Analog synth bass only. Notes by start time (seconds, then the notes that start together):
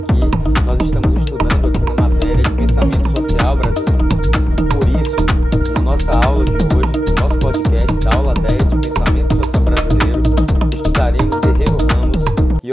0.22 D#1
0.45 A#1
0.69 D#1
1.04 D#1
1.40 D#1
1.74 D#1
2.11 D#1
2.34 C#2
2.58 A#1
2.92 D#1
3.29 D#1
3.63 D#1
4.00 D#1
4.23 A#1
4.47 D#1
4.81 D#1
5.18 D#1
5.52 D#1
5.89 D#1
6.12 A#1
6.36 D#1
6.70 D#1
7.07 D#1
7.41 D#1
7.78 D#1
8.01 A#1
8.25 D#1
8.59 D#1
8.96 D#1
9.30 D#1
9.67 D#1
9.90 A#1
10.14 A#1
10.48 D#1
10.85 D#1
11.19 D#1
11.56 D#1
11.79 A#1
12.03 D#1
12.37 D#1